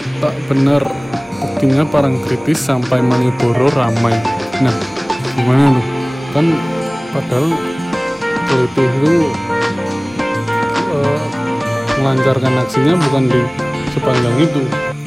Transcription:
Already playing: A#3 D4 F4 C5 F5 A5, downlifter, riser
0.00 muted clean electric guitar stroke, snare
0.15 D3 C4 A#4, muted clean electric guitar stroke
0.28 kick
0.43 muted clean electric guitar stroke
0.56 A#5, muted clean electric guitar stroke, snare
0.72 muted clean electric guitar stroke
0.85 G5
1.00 muted clean electric guitar stroke
1.13 D3 C4 A#4 F5, muted clean electric guitar stroke, kick, snare
1.28 C4 D4 A#4
1.41 C4 D4 A#4 F5
1.56 D5, muted clean electric guitar stroke, kick
1.70 muted clean electric guitar stroke, snare
1.84 C4 D4 A#4
1.98 D3 C4 D4 A#4, kick
2.13 muted clean electric guitar stroke
2.26 muted clean electric guitar stroke, snare
2.41 muted clean electric guitar stroke
2.55 kick, snare
2.70 muted clean electric guitar stroke
2.83 muted clean electric guitar stroke, snare
2.98 D3 C4 A#4, muted clean electric guitar stroke
3.11 C4 D4 A#4, snare
3.26 C4 D4 A#4
3.40 F3 A3 C4 F4 A4 F5, muted clean electric guitar stroke, kick, snare, closed hi-hat, tambourine
3.54 C4 F4 A4 D#5
3.68 C4 F4 A4, snare, closed hi-hat, tambourine
3.83 D5, muted clean electric guitar stroke, kick
3.96 F5, muted clean electric guitar stroke, snare, closed hi-hat, tambourine
4.11 C4 F4 A4 F5, snare
4.24 F3 C4 F4 A4 A5, kick, snare, closed hi-hat, tambourine
4.39 muted clean electric guitar stroke, snare
4.53 F5, muted clean electric guitar stroke, snare, closed hi-hat
4.68 F3 C4 A4, muted clean electric guitar stroke, snare
4.81 kick, snare, closed hi-hat, tambourine
4.96 muted clean electric guitar stroke, snare
5.09 A5, muted clean electric guitar stroke, snare, closed hi-hat, tambourine
5.24 muted clean electric guitar stroke, snare
5.38 C4 F4 A4 G5, closed hi-hat, tambourine
5.53 C4 F4 A4
5.66 F3 C4 A4 G5 A5, muted clean electric guitar stroke
5.81 C4 F4 A4
5.94 C4 F4 A4
6.09 muted clean electric guitar stroke
6.23 muted clean electric guitar stroke
6.38 C4 F4 A4
6.51 F3 C4 F4 A4
6.66 muted clean electric guitar stroke
6.79 muted clean electric guitar stroke
6.94 muted clean electric guitar stroke
7.23 muted clean electric guitar stroke
7.36 muted clean electric guitar stroke
7.51 F3 C4 A4, muted clean electric guitar stroke
7.64 C4 F4 A4
7.79 C4 F4 A4
7.92 A#1 C3 F3 A#3 C4 D4 F4 A#4 C5, kick, closed hi-hat, crash, tambourine, impact
8.08 muted clean electric guitar stroke, closed hi-hat
8.21 C4 D4 A#4, closed hi-hat
8.36 F3 C4 D4 A#4, kick, closed hi-hat
8.49 muted clean electric guitar stroke, snare, clap, closed hi-hat, tambourine
8.64 F2, muted clean electric guitar stroke
8.77 A#2 F3 C4 D4 F4 A#4 C5, kick, closed hi-hat, tambourine
8.92 C4 D4 A#4
9.06 F3 C4 D4 A#4 C5, muted clean electric guitar stroke, kick, closed hi-hat, tambourine
9.21 C4 D4 A#4
9.34 C4 D4 A#4, kick, closed hi-hat, tambourine
9.49 F3 C4 D4 A#4, muted clean electric guitar stroke
9.62 muted clean electric guitar stroke, snare, clap, closed hi-hat, tambourine
9.77 F3 C4 D4 A#4, muted clean electric guitar stroke
9.91 closed hi-hat, tambourine
10.05 muted clean electric guitar stroke
10.19 A#1 F3 C4 D4 A#4 C5, kick, closed hi-hat, tambourine
10.34 muted clean electric guitar stroke, closed hi-hat
10.47 C4 D4 A#4, closed hi-hat, tambourine
10.62 F3 C4 D4 A#4, kick, closed hi-hat
10.75 muted clean electric guitar stroke, snare, clap, closed hi-hat, tambourine
10.90 F2, muted clean electric guitar stroke
11.04 A#2 F3 C4 D4 A#4 C5, kick, closed hi-hat, tambourine
11.19 C4 D4 A#4
11.32 F3 C4 D4 A#4, muted clean electric guitar stroke, closed hi-hat, tambourine
11.47 C4 D4 A#4
11.60 C4 D4 A#4 D5, kick, closed hi-hat, tambourine
11.75 F3 C4 D4 A#4, muted clean electric guitar stroke
11.89 D5, muted clean electric guitar stroke, snare, clap, closed hi-hat, tambourine
12.04 F3 C4 D4 A#4, muted clean electric guitar stroke
12.17 C5, closed hi-hat, tambourine
12.32 muted clean electric guitar stroke
12.45 F1 A3 C4 F4 A4 C5, kick, closed hi-hat, tambourine
12.60 muted clean electric guitar stroke, closed hi-hat
12.73 C4 F4 A4, closed hi-hat, tambourine
12.88 A3 C4 F4 A4 C5, kick, closed hi-hat
13.02 muted clean electric guitar stroke, snare, clap, closed hi-hat, tambourine
13.17 C2, muted clean electric guitar stroke
13.30 F2 A3 C4 F4 A4 C5, kick, closed hi-hat, tambourine
13.45 C4 F4 A4
13.59 A3 C4 F4 C5, muted clean electric guitar stroke, kick, closed hi-hat, tambourine
13.73 C4 F4 A4
13.87 C4 F4 A4, kick, closed hi-hat, tambourine
14.02 A3 C4 F4 A4 D#5, muted clean electric guitar stroke
14.15 muted clean electric guitar stroke, snare, clap, closed hi-hat, tambourine
14.30 A3 C4 F4 C5, muted clean electric guitar stroke
14.44 closed hi-hat, tambourine
14.59 muted clean electric guitar stroke
14.72 F1 A3 C4 F4 G4 A4 C5, kick, closed hi-hat, tambourine
14.87 muted clean electric guitar stroke

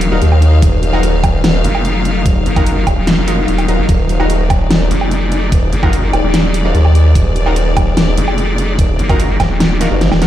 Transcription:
Already playing: F#3 D#4 A#4 F5
0.01 closed hi-hat
0.12 D#1 D#4 F4 F#4 A#4
0.22 D#2, closed hi-hat
0.32 low woodblock
0.42 closed hi-hat
0.62 D#1, kick, closed hi-hat
0.83 closed hi-hat
0.93 D#4 F4 F#4 A#4, low woodblock
1.03 closed hi-hat
1.24 kick, closed hi-hat, low woodblock
1.44 D#1, snare, closed hi-hat
1.64 F1, closed hi-hat
1.75 low woodblock
1.85 closed hi-hat
2.05 closed hi-hat
2.26 D#1, kick, closed hi-hat
2.46 F#1, closed hi-hat
2.56 D#4 F4 F#4 A#4, kick, closed hi-hat, low woodblock
2.66 closed hi-hat
2.87 D#1, kick, closed hi-hat, low woodblock
2.97 D#1
3.07 snare, closed hi-hat
3.18 F1
3.28 D#4 F4 F#4 A#4, closed hi-hat
3.48 D#1, closed hi-hat
3.58 closed hi-hat, low woodblock
3.68 D#1 D#4 F4 F#4 A#4, closed hi-hat
3.79 F#1
3.89 D#1 G#4, kick, closed hi-hat
4.09 closed hi-hat
4.20 D#4 F4 F#4 A#4, low woodblock
4.30 closed hi-hat
4.43 D5
4.50 kick, closed hi-hat, low woodblock
4.70 D#1, snare, closed hi-hat
4.91 F1, closed hi-hat
5.01 low woodblock
5.11 closed hi-hat
5.32 closed hi-hat
5.52 D#1, kick, closed hi-hat
5.72 F#1, closed hi-hat
5.83 D#4 F4 F#4 A#4, kick, low woodblock
5.93 closed hi-hat
6.13 D#1, closed hi-hat, low woodblock
6.24 D#1
6.34 snare, closed hi-hat
6.54 closed hi-hat
6.64 D#1 D#4 F4 F#4 A#4
6.75 D#2, closed hi-hat
6.85 low woodblock
6.95 closed hi-hat
7.15 D#1, kick, closed hi-hat
7.36 closed hi-hat
7.46 D#4 F4 F#4 A#4, low woodblock
7.56 closed hi-hat
7.77 kick, closed hi-hat, low woodblock
7.97 D#1, snare, closed hi-hat
8.17 F1, closed hi-hat
8.28 low woodblock
8.38 closed hi-hat
8.58 closed hi-hat
8.79 D#1, kick, closed hi-hat
8.99 F#1, closed hi-hat
9.09 D#4 F4 F#4 A#4, kick, closed hi-hat, low woodblock
9.20 closed hi-hat
9.40 D#1, kick, snare, closed hi-hat, low woodblock
9.50 D#1
9.60 snare, closed hi-hat
9.81 D#4 F4 F#4 A#4, snare, closed hi-hat
9.91 F#1
10.01 snare, closed hi-hat
10.11 D#1, snare, low woodblock
10.22 D#4 F4 F#4 A#4, snare, closed hi-hat

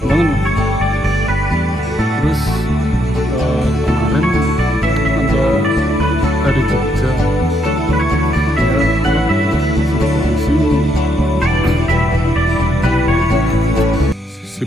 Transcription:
0.08 G1 G3 A3 D4 G4 A4
0.32 G1
0.44 A3 D4 G4 C#5
0.56 G1 G3 A3 D4 G4
0.80 G1 D5
0.91 A3 D4 G4
1.03 G1 D5
1.15 A3 D4 G4
1.27 G1 G3 A3 D4 G4 B4
1.50 E2 G3 A3 D4 G4
1.74 D2 D3 A3 D4 F#4
1.86 A3 D4 F#4
1.98 A2 D3 A3 D4 F#4 A4
2.22 D2
2.33 A3 D4 F#4
2.45 A1 D3 A3 D4 F#4
2.69 D2
2.80 A3 D4 F#4
2.92 B1
3.02 A3 D4 F#4
3.14 D3 A3 D4 F#4
3.26 A3 D4 F#4
3.38 D2 D3 A3 D4 F#4
3.63 D2 D3 A3 D4 F#4
3.74 A3 D4 F#4
3.85 D2 D3 A3 E4 F#4 A4
3.97 A3 E4 F#4
4.08 D2 D3 A3 E4 F#4
4.20 A3 E4 F#4 C#5
4.33 D2 D3 A3 E4 F#4
4.57 B1 D3 A3 E4 F#4 D5
4.69 A3 E4 F#4
4.81 A1 A2 E3 A3 C#4 E4 E5
4.93 A3 C#4 E4
5.05 A1 E3 A3 C#4 E4 E5
5.16 A3 C#4 E4
5.28 A1 A2 E3 A3 C#4 E4
5.53 G2
5.65 D5
5.76 D2 D3 F#3 A3 D4 E4
5.87 A3 D4 E4
5.99 D2 F#3 A3 D4 E4 B4
6.09 A3 D4 E4
6.22 D2 D3 F#3 A3 D4 E4 A4
6.44 F#1 F#3 A3 D4 E4 A4
6.57 A3 D4 E4
6.69 G1 G3 B3 D4 A4
6.82 B3 D4 A4
6.93 G1 G3 B3 D4 A4
7.05 B3 D4 A4
7.17 G1 G3 B3 D4 A4
7.41 E2
7.51 B3 D4 A4
7.63 D2 D3 F#3 A3 D4 E4 A4
7.76 A3 D4 E4
7.87 D2 F#3 A3 D4 E4
7.93 B4
7.98 A3 D4 E4 C#5
8.10 D2 D3 F#3 A3 D4 E4
8.33 D2 F#3 A3 D4 E4 D5
8.45 A3 D4 E4
8.57 A1 A2 E3 A3 C#4 E4 E5
8.69 A3 C#4 E4
8.80 A1 E3 A3 C#4 E4 E5
8.92 C#4 E4
8.96 A3
9.04 A1 A2 E3 A3 C#4 E4 F#5
9.29 G2 E5
9.38 A3 C#4 E4
9.51 D2 D3 F#3 A3 D4 E4
9.63 A3 D4 E4
9.75 D2 F#3 A3 D4 E4
9.87 A3 D4 E4
10.00 D2 D3 F#3 A3 D4 E4
10.22 D2 F#3 A3 D4 E4
10.35 A3 D4 E4
10.47 D2
10.58 A3 D4 E4
10.70 D2 F#3 A3 D4 E4
10.82 A3 D4 E4
10.94 D2 D3 F#3 A3 D4 E4
11.18 D2
11.41 E1 E2 B2 E3 G3 D4 E4 D5
11.65 E1
11.77 E3 G3 D4 E4
11.88 E1 E2 B2 E3 G3 D4 E4 E5
12.12 E1 E3 G3 D4 E4
12.23 E3 G3 D4 E4
12.35 E1 D5
12.46 E3 G3 D4 E4
12.59 E1 E3 G3 D4 E4
12.82 B1 E2 B2 E3 G3 D4 E4 B4
13.07 E1 C#5
13.17 E3 G3 D4 E4
13.29 A1 A2 E3 A3 C#4 E4
13.53 A1
13.64 A3 C#4 E4
13.75 A1 A2 E3 A3 C#4 E4
14.00 C#2 E3 A3 C#4 E4

